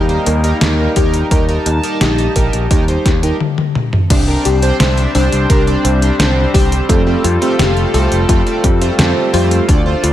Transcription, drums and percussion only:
0.09 closed hi-hat soft
0.26 closed hi-hat medium
0.44 closed hi-hat medium
0.61 snare loud
0.61 closed hi-hat medium
0.96 kick loud
0.96 closed hi-hat medium
1.14 closed hi-hat soft
1.31 kick loud
1.31 closed hi-hat medium
1.49 closed hi-hat soft
1.66 closed hi-hat medium
1.84 closed hi-hat medium
2.01 snare loud
2.01 closed hi-hat medium
2.18 closed hi-hat soft
2.36 kick medium
2.36 closed hi-hat medium
2.53 closed hi-hat medium
2.71 kick loud
2.71 closed hi-hat medium
2.88 closed hi-hat soft
3.06 kick loud
3.06 snare medium
3.06 closed hi-hat medium
3.23 closed hi-hat medium
3.40 high tom medium
3.58 high tom medium
3.75 mid tom medium
3.93 mid tom medium
4.10 kick loud
4.10 closed hi-hat medium
4.10 crash loud
4.45 closed hi-hat medium
4.62 closed hi-hat medium
4.80 snare loud
4.80 closed hi-hat medium
4.97 closed hi-hat soft
5.15 open hi-hat medium
5.32 closed hi-hat medium
5.50 kick loud
5.50 closed hi-hat medium
5.67 closed hi-hat soft
5.85 closed hi-hat medium
6.02 closed hi-hat medium
6.20 snare loud
6.20 closed hi-hat medium
6.54 kick loud
6.54 open hi-hat medium
6.72 closed hi-hat medium
6.89 kick loud
6.89 closed hi-hat medium
7.24 closed hi-hat medium
7.42 closed hi-hat medium
7.59 snare loud
7.59 closed hi-hat medium
7.77 closed hi-hat soft
7.94 open hi-hat medium
8.12 closed hi-hat medium
8.29 kick loud
8.29 closed hi-hat medium
8.47 closed hi-hat soft
8.64 kick loud
8.64 closed hi-hat medium
8.81 closed hi-hat medium
8.99 snare loud
8.99 closed hi-hat medium
9.34 open hi-hat medium
9.51 closed hi-hat medium
9.69 kick loud
9.69 closed hi-hat medium
10.04 closed hi-hat medium

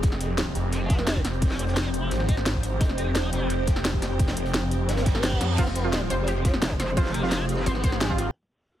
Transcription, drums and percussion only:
0.03 kick loud
0.03 closed hi-hat medium
0.12 snare soft
0.21 closed hi-hat medium
0.38 snare loud
0.38 closed hi-hat medium
0.55 closed hi-hat medium
0.72 closed hi-hat medium
0.90 kick loud
0.90 snare soft
0.90 closed hi-hat medium
0.99 snare soft
1.07 snare loud
1.07 closed hi-hat medium
1.07 closed hi-hat loud
1.15 kick medium
1.15 closed hi-hat soft
1.25 snare medium
1.25 closed hi-hat medium
1.33 closed hi-hat soft
1.42 kick loud
1.42 closed hi-hat medium
1.42 open hi-hat medium
1.51 snare soft
1.59 closed hi-hat medium
1.68 snare medium
1.76 snare loud
1.76 closed hi-hat medium
1.94 closed hi-hat medium
1.94 closed hi-hat loud
2.11 closed hi-hat medium
2.20 snare soft
2.29 kick loud
2.29 closed hi-hat medium
2.29 closed hi-hat loud
2.37 snare soft
2.46 snare loud
2.46 closed hi-hat medium
2.55 kick medium
2.55 snare soft
2.63 closed hi-hat loud
2.63 closed hi-hat medium
2.81 kick loud
2.81 closed hi-hat loud
2.81 closed hi-hat medium
2.89 snare soft
2.98 closed hi-hat medium
2.98 closed hi-hat loud
3.14 snare loud
3.14 closed hi-hat medium
3.32 closed hi-hat medium
3.32 closed hi-hat loud
3.50 closed hi-hat medium
3.67 kick loud
3.67 snare soft
3.67 closed hi-hat medium
3.67 closed hi-hat loud
3.76 snare soft
3.85 snare loud
3.85 closed hi-hat medium
3.85 closed hi-hat loud
3.93 kick medium
3.93 closed hi-hat soft
4.02 snare loud
4.02 snare medium
4.02 closed hi-hat loud
4.02 closed hi-hat medium
4.19 kick loud
4.19 closed hi-hat medium
4.28 snare soft
4.28 snare medium
4.28 snare soft
4.28 closed hi-hat medium
4.37 closed hi-hat medium
4.46 closed hi-hat medium
4.54 snare loud
4.54 closed hi-hat medium
4.71 closed hi-hat medium
4.71 closed hi-hat loud
4.89 snare loud
4.89 closed hi-hat medium
4.97 snare loud
4.97 snare soft
4.97 closed hi-hat medium
5.06 kick loud
5.06 snare loud
5.06 closed hi-hat loud
5.06 closed hi-hat medium
5.15 snare soft
5.23 snare loud
5.23 closed hi-hat medium
5.31 kick medium
5.31 snare medium
5.41 snare medium
5.41 closed hi-hat medium
5.41 closed hi-hat loud
5.58 kick loud
5.58 closed hi-hat medium
5.58 crash medium
5.67 snare soft
5.76 closed hi-hat medium
5.76 closed hi-hat loud
5.92 snare loud
5.92 closed hi-hat medium
6.10 closed hi-hat medium
6.27 closed hi-hat medium
6.45 kick loud
6.45 snare medium
6.45 closed hi-hat loud
6.45 closed hi-hat medium
6.54 snare medium
6.62 snare loud
6.62 closed hi-hat medium
6.71 kick medium
6.71 closed hi-hat soft
6.80 snare medium
6.80 closed hi-hat loud
6.80 closed hi-hat medium
6.88 closed hi-hat soft
6.97 kick loud
6.97 closed hi-hat medium
6.97 open hi-hat medium
7.05 snare soft
7.14 closed hi-hat medium
7.24 snare medium
7.32 snare loud
7.32 closed hi-hat medium
7.49 closed hi-hat loud
7.49 closed hi-hat medium
7.66 closed hi-hat medium
7.75 snare soft
7.84 kick loud
7.84 closed hi-hat loud
7.84 closed hi-hat medium
7.92 snare medium
8.00 snare loud
8.00 closed hi-hat medium
8.09 kick medium
8.09 snare medium
8.18 closed hi-hat medium
8.18 closed hi-hat loud

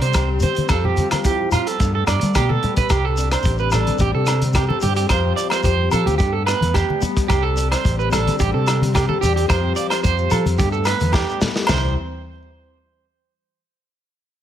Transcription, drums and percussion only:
0.02 closed hi-hat medium
0.13 kick medium
0.13 cross-stick medium
0.13 closed hi-hat medium
0.13 low agogo medium
0.13 shekere medium
0.40 closed hi-hat medium
0.40 high conga medium
0.40 low conga medium
0.40 shekere loud
0.54 closed hi-hat soft
0.54 high conga medium
0.54 shekere soft
0.69 kick medium
0.69 cross-stick medium
0.69 closed hi-hat medium
0.69 low agogo medium
0.69 shekere medium
0.84 low conga medium
0.97 closed hi-hat medium
0.97 high conga medium
0.97 shekere medium
1.11 cross-stick medium
1.11 closed hi-hat soft
1.11 high conga medium
1.11 low agogo medium
1.11 shekere soft
1.24 kick medium
1.24 closed hi-hat medium
1.24 shekere medium
1.51 closed hi-hat medium
1.51 low conga medium
1.51 low agogo medium
1.51 shekere medium
1.67 closed hi-hat soft
1.67 shekere soft
1.80 kick medium
1.80 closed hi-hat soft
1.80 shekere medium
2.07 cross-stick medium
2.07 closed hi-hat soft
2.07 low agogo medium
2.07 shekere medium
2.21 closed hi-hat soft
2.21 high conga medium
2.21 shekere soft
2.35 kick medium
2.35 cross-stick medium
2.35 closed hi-hat medium
2.35 high conga medium
2.35 low agogo medium
2.35 shekere medium
2.50 high conga medium
2.63 closed hi-hat soft
2.63 low conga medium
2.76 kick medium
2.76 closed hi-hat soft
2.76 low conga medium
2.76 shekere soft
2.89 kick medium
2.89 cross-stick medium
2.89 closed hi-hat soft
2.89 low agogo medium
2.89 shekere medium
3.17 closed hi-hat medium
3.17 shekere medium
3.32 cross-stick medium
3.32 closed hi-hat soft
3.32 low agogo medium
3.43 kick medium
3.43 closed hi-hat medium
3.43 shekere loud
3.58 shekere soft
3.71 cross-stick medium
3.71 closed hi-hat medium
3.71 low conga medium
3.71 low agogo medium
3.71 shekere medium
3.87 closed hi-hat medium
3.87 high conga medium
3.98 kick medium
3.98 closed hi-hat soft
3.98 shekere medium
4.26 cross-stick medium
4.26 closed hi-hat medium
4.26 low agogo medium
4.26 shekere medium
4.42 closed hi-hat medium
4.42 high conga medium
4.53 kick medium
4.53 cross-stick medium
4.53 closed hi-hat medium
4.53 low agogo medium
4.53 shekere medium
4.70 high conga medium
4.81 closed hi-hat medium
4.81 high conga medium
4.81 low conga medium
4.81 shekere medium
4.95 closed hi-hat medium
4.95 shekere soft
5.09 kick medium
5.09 cross-stick medium
5.09 closed hi-hat soft
5.09 low agogo medium
5.09 shekere medium
5.37 closed hi-hat soft
5.37 shekere medium
5.50 cross-stick medium
5.50 closed hi-hat medium
5.50 low agogo medium
5.63 kick medium
5.63 closed hi-hat medium
5.63 shekere loud
5.91 closed hi-hat soft
5.91 low conga medium
5.91 low agogo medium
5.91 shekere medium
6.07 closed hi-hat soft
6.07 high conga medium
6.19 kick medium
6.19 closed hi-hat soft
6.19 shekere medium
6.47 cross-stick medium
6.47 closed hi-hat medium
6.47 low agogo medium
6.47 shekere medium
6.62 closed hi-hat soft
6.62 high conga medium
6.74 kick medium
6.74 cross-stick medium
6.74 closed hi-hat soft
6.74 low agogo medium
6.74 shekere loud
6.90 high conga medium
7.02 closed hi-hat medium
7.02 high conga medium
7.02 low conga medium
7.02 shekere medium
7.16 kick medium
7.16 closed hi-hat medium
7.16 shekere soft
7.29 kick medium
7.29 cross-stick medium
7.29 closed hi-hat soft
7.29 low agogo medium
7.29 shekere loud
7.57 closed hi-hat medium
7.57 shekere medium
7.72 cross-stick medium
7.72 closed hi-hat medium
7.72 low agogo medium
7.85 kick medium
7.85 closed hi-hat medium
7.85 shekere loud
7.99 shekere soft
8.12 cross-stick medium
8.12 closed hi-hat soft
8.12 low conga medium
8.12 low agogo medium
8.12 shekere medium
8.27 closed hi-hat soft
8.27 high conga medium
8.39 kick medium
8.39 closed hi-hat soft
8.39 shekere medium
8.67 cross-stick medium
8.67 closed hi-hat medium
8.67 low agogo medium
8.67 shekere medium
8.82 closed hi-hat medium
8.82 high conga medium
8.94 kick medium
8.94 cross-stick medium
8.94 closed hi-hat medium
8.94 low agogo medium
8.94 shekere medium
9.09 high conga medium
9.23 closed hi-hat medium
9.23 low conga medium
9.23 shekere medium
9.37 closed hi-hat medium
9.50 kick medium
9.50 cross-stick medium
9.50 closed hi-hat medium
9.50 low agogo medium
9.50 shekere loud
9.76 closed hi-hat medium
9.76 shekere medium
9.90 cross-stick medium
9.90 closed hi-hat medium
9.90 low agogo medium
10.04 kick medium
10.04 closed hi-hat medium
10.04 shekere loud
10.18 shekere soft
10.30 closed hi-hat soft
10.30 low conga medium
10.30 low agogo medium
10.30 shekere medium
10.46 closed hi-hat medium
10.46 high conga medium
10.46 shekere soft
10.58 kick medium
10.58 closed hi-hat medium
10.58 high conga medium
10.58 shekere medium
10.72 shekere soft
10.85 cross-stick medium
10.85 closed hi-hat medium
10.85 low agogo medium
10.85 shekere medium
11.00 closed hi-hat soft
11.00 high conga medium
11.00 shekere soft
11.13 kick medium
11.13 snare medium
11.13 low agogo medium
11.13 shekere medium
11.29 shekere soft
11.41 snare medium
11.41 high conga medium
11.41 low conga medium
11.41 shekere medium
11.55 snare medium
11.55 shekere soft
11.67 snare medium
11.67 floor tom medium
11.67 ride bell medium
11.67 high conga medium
11.67 low agogo loud
11.67 shekere medium

